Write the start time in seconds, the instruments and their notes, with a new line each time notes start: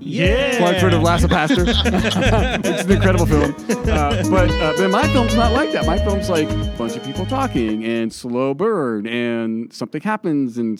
0.25 kick, shaker
0.38 low conga, shaker
0.52 shaker
0.66 shaker
0.77 upright bass G#1, shaker
0.92 high conga, claves, shaker
1.05 shaker
1.18 upright bass D#2, low conga, shaker
1.31 cross-stick, shaker
1.46 shaker
1.57 kick, muted conga, high conga, shaker
1.72 upright bass D#2, shaker
1.84 high conga, shaker
1.98 upright bass G#2, muted conga, shaker
2.11 claves, shaker
2.25 upright bass G#1, high conga, shaker
2.37 nylon-string guitar G#3, kick, shaker
2.51 low conga, shaker
2.64 nylon-string guitar B3, muted conga, shaker
2.79 shaker
2.90 upright bass G#1, nylon-string guitar G#3, shaker
3.06 shaker
3.18 shaker
3.31 upright bass D#2, nylon-string guitar F#4, muted conga, shaker
3.44 nylon-string guitar D#4, cross-stick, shaker
3.57 high conga, shaker
3.70 nylon-string guitar B3, shaker
3.84 upright bass D#2, kick, high conga, shaker
3.97 shaker
4.11 upright bass G#2, claves, shaker
4.23 nylon-string guitar D#4, high conga, shaker
4.37 upright bass G#1, nylon-string guitar D#4, shaker
4.49 synth drone G#3, nylon-string guitar G#3, electric slide guitar B4, kick, shaker
4.63 low conga, shaker
4.71 synth drone G#4
4.76 nylon-string guitar A#3, shaker
4.91 shaker
5.02 upright bass G#1, nylon-string guitar G#3, electric slide guitar C#5, synth drone D#5, shaker
5.16 high conga, claves, shaker
5.29 electric slide guitar D#5, shaker
5.42 upright bass D#2, nylon-string guitar F#4, low conga, shaker
5.49 synth drone F#5
5.56 nylon-string guitar D#4, cross-stick, shaker
5.71 shaker
5.81 nylon-string guitar A#3, kick, muted conga, high conga, shaker
5.96 upright bass D#2, shaker
6.08 high conga, shaker
6.23 upright bass G#2, muted conga, shaker
6.35 nylon-string guitar D#4, claves, shaker
6.49 upright bass G#1, nylon-string guitar D#4, high conga, shaker
6.62 nylon-string guitar G#3, kick, shaker
6.75 low conga, shaker
6.88 nylon-string guitar A#3, muted conga, shaker
7.04 shaker
7.15 upright bass G#1, nylon-string guitar G#3, shaker
7.29 claves, shaker
7.43 shaker
7.55 upright bass D#2, nylon-string guitar F#4, muted conga, low conga, shaker
7.68 nylon-string guitar D#4, cross-stick, shaker
7.82 high conga, shaker
7.94 nylon-string guitar A#3, shaker
8.08 upright bass D#2, kick, high conga, shaker
8.22 shaker
8.35 upright bass G#2, claves, shaker
8.47 nylon-string guitar D#4, high conga, shaker
8.61 upright bass G#1, nylon-string guitar D#4, muted conga, shaker